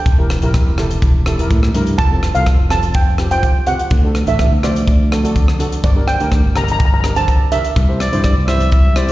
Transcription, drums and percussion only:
0.06 kick, closed hi-hat
0.30 cross-stick, closed hi-hat, high conga
0.42 closed hi-hat, low conga
0.54 kick, cross-stick, closed hi-hat
0.78 cross-stick, closed hi-hat, high conga, low conga
0.91 closed hi-hat
1.02 kick, closed hi-hat
1.14 high conga
1.26 cross-stick, closed hi-hat
1.38 closed hi-hat, high conga
1.50 kick, closed hi-hat, high conga
1.63 cross-stick, high conga
1.74 closed hi-hat, low conga
1.87 closed hi-hat, low conga
1.98 kick, closed hi-hat
2.22 cross-stick, closed hi-hat, high conga
2.35 closed hi-hat
2.46 kick, cross-stick, closed hi-hat
2.70 cross-stick, closed hi-hat, high conga, low conga
2.83 closed hi-hat
2.94 kick, closed hi-hat
3.08 high conga
3.18 cross-stick, closed hi-hat
3.31 closed hi-hat, high conga
3.43 kick, closed hi-hat
3.56 high conga
3.66 closed hi-hat, low conga
3.79 closed hi-hat
3.90 kick, closed hi-hat
4.15 cross-stick, closed hi-hat, high conga
4.27 closed hi-hat
4.39 kick, cross-stick, closed hi-hat
4.63 cross-stick, closed hi-hat, high conga, low conga
4.76 closed hi-hat
4.88 kick, closed hi-hat
5.00 high conga
5.12 cross-stick, closed hi-hat
5.24 closed hi-hat, high conga
5.36 kick, closed hi-hat
5.48 cross-stick, high conga
5.59 closed hi-hat, low conga
5.72 closed hi-hat
5.84 kick, closed hi-hat
6.08 cross-stick, closed hi-hat, high conga
6.20 closed hi-hat
6.32 kick, cross-stick, closed hi-hat
6.56 cross-stick, closed hi-hat, high conga, low conga
6.68 closed hi-hat
6.80 kick, closed hi-hat
6.92 high conga
7.04 cross-stick, closed hi-hat
7.16 closed hi-hat, high conga
7.28 kick, closed hi-hat
7.41 high conga
7.52 closed hi-hat, low conga
7.64 closed hi-hat
7.76 kick, closed hi-hat
8.00 cross-stick, closed hi-hat, high conga
8.13 closed hi-hat, low conga
8.24 kick, cross-stick, closed hi-hat
8.48 cross-stick, closed hi-hat, high conga, low conga
8.60 closed hi-hat
8.72 kick, closed hi-hat
8.85 high conga
8.96 cross-stick, closed hi-hat

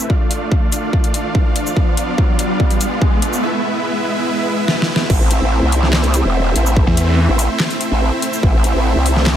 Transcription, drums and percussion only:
0.10 kick
0.31 closed hi-hat
0.52 kick
0.72 closed hi-hat, shaker
0.93 kick
1.04 closed hi-hat
1.14 closed hi-hat
1.35 kick
1.56 closed hi-hat
1.66 shaker
1.77 kick
1.97 closed hi-hat
2.18 kick
2.39 closed hi-hat
2.60 kick
2.71 closed hi-hat
2.81 closed hi-hat, shaker
3.02 kick
3.22 closed hi-hat
3.33 shaker
4.68 snare
4.82 snare
4.96 snare
5.10 kick, crash
5.31 closed hi-hat
5.72 open hi-hat
5.83 snare
5.93 snare, clap
6.04 closed hi-hat
6.14 closed hi-hat, shaker
6.56 closed hi-hat
6.66 shaker
6.76 kick
6.97 closed hi-hat
7.39 open hi-hat, shaker
7.60 snare, clap
7.71 closed hi-hat
7.81 closed hi-hat
8.22 closed hi-hat
8.33 shaker
8.43 kick
8.64 closed hi-hat
9.06 open hi-hat
9.16 snare
9.27 snare, clap

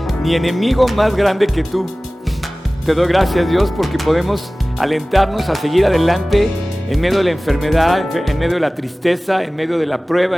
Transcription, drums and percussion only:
0.09 kick, closed hi-hat
0.48 closed hi-hat
0.71 kick, closed hi-hat
0.87 clap, closed hi-hat
1.10 closed hi-hat
1.26 closed hi-hat
1.49 kick, closed hi-hat
1.65 closed hi-hat
1.88 closed hi-hat
2.04 closed hi-hat
2.27 kick, cross-stick
2.43 clap, closed hi-hat
2.65 kick, closed hi-hat
2.82 open hi-hat
3.05 closed hi-hat
3.21 kick, closed hi-hat
3.60 kick, closed hi-hat
3.83 clap, closed hi-hat
3.99 clap, closed hi-hat
4.21 closed hi-hat
4.38 closed hi-hat
4.60 kick, closed hi-hat
4.77 closed hi-hat
4.99 closed hi-hat
5.16 kick, closed hi-hat
5.38 cross-stick, closed hi-hat
5.55 clap, closed hi-hat
5.77 closed hi-hat
5.94 open hi-hat
6.16 closed hi-hat
6.33 kick, crash
6.55 closed hi-hat
6.72 closed hi-hat
6.94 kick, closed hi-hat
7.10 snare, closed hi-hat
7.50 kick, closed hi-hat
7.61 closed hi-hat
7.72 kick, closed hi-hat
7.80 closed hi-hat
7.89 closed hi-hat
8.11 closed hi-hat
8.27 kick, cross-stick, closed hi-hat

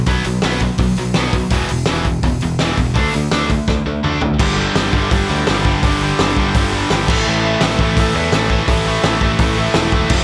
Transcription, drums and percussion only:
0.06 kick, open hi-hat
0.24 open hi-hat
0.42 snare, open hi-hat
0.60 kick, open hi-hat
0.78 kick, open hi-hat
0.96 open hi-hat
1.14 snare, open hi-hat
1.33 kick, open hi-hat
1.50 kick, open hi-hat
1.69 open hi-hat
1.85 snare, open hi-hat
2.05 kick, open hi-hat
2.23 kick, open hi-hat
2.41 open hi-hat
2.59 snare, open hi-hat
2.77 kick, open hi-hat
2.95 kick, open hi-hat
3.14 open hi-hat
3.31 snare, open hi-hat
3.50 kick, open hi-hat
3.68 kick, snare
4.04 mid tom
4.21 floor tom
4.39 kick, crash
4.75 snare, open hi-hat
4.93 kick
5.11 kick, open hi-hat
5.47 snare, open hi-hat
5.65 kick
5.83 kick, open hi-hat
6.19 snare, open hi-hat
6.36 kick
6.55 kick, open hi-hat
6.90 snare, open hi-hat
7.08 kick, crash
7.61 snare, open hi-hat
7.79 kick
7.97 kick, open hi-hat
8.32 snare, open hi-hat
8.50 kick
8.68 kick, open hi-hat
9.03 snare, open hi-hat
9.21 kick
9.39 kick, open hi-hat
9.74 snare, open hi-hat
9.92 kick
10.10 kick, crash

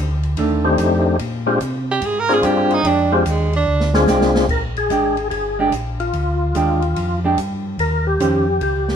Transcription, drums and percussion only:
0.23 ride
0.37 kick, ride
0.78 kick, hi-hat pedal, ride
1.19 kick, ride
1.61 kick, hi-hat pedal, ride
2.02 kick, ride
2.29 snare
2.43 kick, hi-hat pedal, ride
2.70 ride
2.84 kick, ride
3.26 kick, hi-hat pedal, ride
3.53 ride
3.80 snare
3.94 snare
4.07 snare, hi-hat pedal
4.21 snare
4.35 snare
4.49 kick, crash
4.76 ride
4.90 kick, hi-hat pedal, ride
5.17 ride
5.31 kick, ride
5.72 kick, hi-hat pedal, ride
6.00 ride
6.13 kick, ride
6.55 kick, hi-hat pedal, ride
6.82 ride
6.96 kick, ride
7.38 kick, hi-hat pedal, ride
7.79 kick, ride
8.20 kick, hi-hat pedal, ride
8.61 kick, ride
8.88 snare

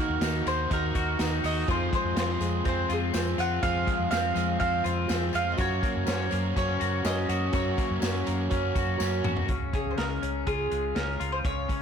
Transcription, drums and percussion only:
0.21 snare, closed hi-hat, tambourine
0.47 closed hi-hat, tambourine
0.71 kick, closed hi-hat, tambourine
0.95 kick, closed hi-hat, tambourine
1.19 snare, closed hi-hat, tambourine
1.44 open hi-hat, tambourine
1.68 kick, closed hi-hat, tambourine
1.93 kick, closed hi-hat, tambourine
2.17 snare, closed hi-hat, tambourine
2.41 closed hi-hat, tambourine
2.65 kick, closed hi-hat
2.90 closed hi-hat, tambourine
3.14 snare, closed hi-hat, tambourine
3.38 closed hi-hat, tambourine
3.63 kick, closed hi-hat, tambourine
3.87 kick, closed hi-hat
4.12 snare, closed hi-hat, tambourine
4.36 closed hi-hat, tambourine
4.61 kick, closed hi-hat
4.84 closed hi-hat, tambourine
5.09 snare, closed hi-hat, tambourine
5.33 closed hi-hat, tambourine
5.58 kick, closed hi-hat, tambourine
5.83 kick, closed hi-hat
6.07 snare, closed hi-hat, tambourine
6.31 closed hi-hat, tambourine
6.56 kick, closed hi-hat, tambourine
6.81 closed hi-hat, tambourine
7.05 snare, closed hi-hat, tambourine
7.29 closed hi-hat, tambourine
7.53 kick, closed hi-hat, tambourine
7.78 kick, closed hi-hat, tambourine
8.02 snare, closed hi-hat, tambourine
8.27 closed hi-hat, tambourine
8.51 kick, closed hi-hat, tambourine
8.76 kick, closed hi-hat, tambourine
9.00 snare, tambourine
9.24 mid tom, tambourine
9.37 floor tom
9.48 kick, closed hi-hat
9.73 kick, closed hi-hat
9.98 snare, closed hi-hat
10.23 closed hi-hat
10.47 kick, closed hi-hat
10.71 closed hi-hat
10.96 snare, closed hi-hat
11.21 closed hi-hat
11.45 kick, closed hi-hat
11.69 kick, closed hi-hat

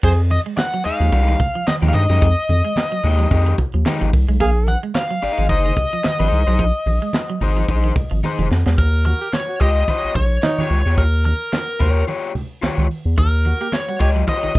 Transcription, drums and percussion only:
0.03 kick, crash
0.30 closed hi-hat, muted conga
0.57 snare, clap, closed hi-hat, high conga
0.86 open hi-hat
1.12 kick, closed hi-hat, muted conga
1.40 kick, closed hi-hat, low conga
1.67 snare, clap, closed hi-hat, high conga
1.83 high conga
1.95 open hi-hat
2.22 kick, closed hi-hat
2.49 closed hi-hat, muted conga
2.76 snare, clap, closed hi-hat, high conga
3.04 open hi-hat, low conga
3.31 kick, closed hi-hat, muted conga
3.58 kick, closed hi-hat, low conga
3.86 snare, clap, closed hi-hat, high conga
4.01 high conga
4.13 kick, open hi-hat
4.40 kick, closed hi-hat, muted conga
4.67 closed hi-hat, muted conga
4.94 snare, clap, closed hi-hat, high conga
5.22 open hi-hat
5.49 kick, closed hi-hat, muted conga
5.76 kick, closed hi-hat, low conga
6.04 snare, clap, closed hi-hat, high conga
6.20 high conga
6.32 open hi-hat
6.59 kick, closed hi-hat, muted conga
6.86 open hi-hat, muted conga
7.13 snare, clap, closed hi-hat, high conga
7.41 open hi-hat, low conga
7.68 kick, closed hi-hat, muted conga
7.96 kick, open hi-hat, low conga
8.24 snare, high conga
8.39 high conga
8.51 snare
8.66 snare
8.78 kick, closed hi-hat, muted conga
9.05 closed hi-hat, muted conga
9.32 snare, clap, closed hi-hat, high conga
9.61 kick, closed hi-hat
9.88 kick, closed hi-hat, muted conga
10.15 kick, open hi-hat, low conga
10.43 snare, clap, closed hi-hat, high conga
10.59 high conga
10.70 open hi-hat
10.98 kick, closed hi-hat
11.24 closed hi-hat, muted conga
11.52 snare, clap, closed hi-hat, high conga
11.80 kick, closed hi-hat, low conga
12.08 closed hi-hat, muted conga
12.35 open hi-hat, low conga
12.63 snare, clap, closed hi-hat, high conga
12.78 high conga
12.91 open hi-hat
13.18 kick, closed hi-hat
13.45 closed hi-hat, muted conga
13.72 snare, clap, closed hi-hat, high conga
14.00 kick, closed hi-hat
14.28 kick, closed hi-hat, muted conga
14.55 kick, open hi-hat, low conga

